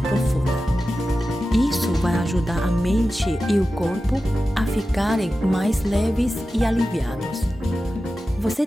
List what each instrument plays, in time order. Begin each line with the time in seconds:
0.03 upright bass C2, steel pan C4 F4 C5 A5, closed hi-hat
0.12 steel pan C4 F4 A4, cross-stick, closed hi-hat, high conga
0.25 kick, closed hi-hat
0.45 steel pan C4 F4 A4 D5 A#5, cross-stick, closed hi-hat, low conga
0.54 steel pan A#5, closed hi-hat
0.62 steel pan A#5
0.68 upright bass A#1, steel pan A#5, kick, closed hi-hat
0.78 steel pan A#5, cross-stick
0.86 steel pan A#5, closed hi-hat, high conga
0.92 steel pan A#5
0.97 steel pan D4 F4 A#4 A#5, closed hi-hat
1.07 steel pan D4 F4 A#4 A#5, kick, closed hi-hat
1.15 steel pan A#5
1.21 steel pan A#5, cross-stick
1.27 steel pan D4 F4 A#4 A#5, closed hi-hat, low conga
1.37 steel pan A#5
1.41 steel pan A#5, closed hi-hat, high conga
1.51 upright bass F2, steel pan A#5, kick, cross-stick, closed hi-hat, high conga
1.59 steel pan A#5
1.67 upright bass F2, steel pan D4 F4 A#5
1.71 steel pan A#4 A#5, closed hi-hat, low conga
1.82 steel pan D4 F4 A#4, cross-stick, closed hi-hat, high conga
1.93 kick, snare
2.03 high conga
2.12 steel pan D4 F4 A#4, mid tom, low conga
2.26 floor tom
2.36 upright bass A#1, kick, closed hi-hat
2.47 cross-stick
2.55 upright bass A#1, steel pan D4 F4 A#4 D5, closed hi-hat, low conga
2.65 steel pan D4 F4 C5, closed hi-hat
2.78 kick, closed hi-hat
2.89 high conga
2.97 steel pan D4 F4 A4, closed hi-hat, low conga
3.09 cross-stick, closed hi-hat
3.19 upright bass F2, steel pan F5, kick, closed hi-hat
3.40 steel pan D4 F4 C5 G5, cross-stick, closed hi-hat, high conga
3.52 closed hi-hat
3.62 kick, closed hi-hat
3.72 steel pan D4 F4 A#4
3.82 steel pan D4 F4 A#4 G5, closed hi-hat, low conga
3.94 closed hi-hat, high conga
4.04 upright bass G1, kick, closed hi-hat
4.15 cross-stick
4.23 upright bass G1, steel pan D4 G4 A#4, closed hi-hat, low conga
4.34 steel pan D4 G4 A#4, closed hi-hat
4.46 kick, closed hi-hat
4.58 high conga
4.67 steel pan D4 G4 A4, closed hi-hat, low conga
4.79 cross-stick, closed hi-hat
4.89 upright bass D2, kick, closed hi-hat
5.08 steel pan D4 G4 A4 G5, cross-stick, closed hi-hat, high conga
5.21 closed hi-hat
5.31 steel pan C5, kick, closed hi-hat
5.41 steel pan D4 G4 A#4
5.50 steel pan D4 G4 A#4 D5, closed hi-hat, low conga
5.63 closed hi-hat, high conga
5.73 upright bass D#2, kick, closed hi-hat
5.85 cross-stick
5.92 upright bass D#2, steel pan D#4 G4 A#4 D#5, closed hi-hat, low conga
6.04 steel pan D#4 G4 A#4, closed hi-hat
6.16 kick, closed hi-hat
6.27 high conga
6.35 steel pan D#4 G4 A#4, closed hi-hat, low conga
6.48 cross-stick, closed hi-hat
6.58 upright bass A#1, steel pan G5, kick, closed hi-hat
6.77 steel pan D#4 G4 A4, cross-stick, closed hi-hat, high conga
6.81 steel pan A#5
6.90 closed hi-hat
7.00 kick, closed hi-hat
7.08 steel pan D#4 G4 C5
7.18 steel pan D#4 G4 A#4, closed hi-hat, low conga
7.23 steel pan A#5
7.32 closed hi-hat, high conga
7.42 upright bass F2, kick, closed hi-hat, low conga
7.60 steel pan C4 F4 A#4, closed hi-hat, high conga, low conga
7.65 upright bass F2
7.71 steel pan C4 F4 A#4, closed hi-hat
7.85 kick, closed hi-hat
7.96 high conga
8.04 steel pan C4 F4 A#4, closed hi-hat, low conga
8.17 cross-stick, closed hi-hat
8.27 upright bass F2, kick, closed hi-hat
8.46 steel pan C4 F4 A4, cross-stick, closed hi-hat, high conga